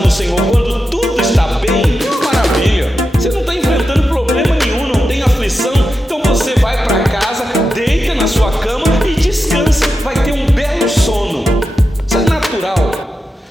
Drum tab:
HH |------x-----------x-----------x-----------x-----|------x-----------x-----------x-----------x-----|------x-----------x-----------x-----------x-----|------x-----------x-----------x-----------x-----|
SH |x--x--x--x--x--x--x--x--x--x--x--x--x--x--x--x--|x--x--x--x--x--x--x--x--x--x--x--x--x--x--x--x--|x--x--x--x--x--x--x--x--x--x--x--x--x--x--x--x--|x--x--x--x--x--x--x--x--x--x--x--x--x--x--x--x--|
CP |------------------------------------------------|------------------------------------x-----------|------------------------------------x-----------|------------------------------------x-----------|
SD |---------------------r-----------r--o-o-o-o-o-o-|---------------------r-----------r--r-----------|---------------------r-----------r--r--------r--|---------------------r-----------r--r-----------|
BD |o--------o--------------o--------o--------------|o--------o--------------o--------o--------o-----|o--------o--------------o--------o--------------|o--------o--------------o--------o--------o-----|

HH |------x-----------x-----------x-----------x-----|
SH |x--x--x--x--x--x--x--x--x--x--x--x--x--x--x--x--|
CP |------------------------------------x-----------|
SD |---------------------r-----------r--r--------r--|
BD |o--------o--------------o--------o--------o-----|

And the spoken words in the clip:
no Senhor quando tudo está bem é uma maravilha. Você não está enfrentando problema nenhum, não tem aflição, então você vai para casa, deita na sua cama e descansa, vai ter um belo sono. Isso é natural.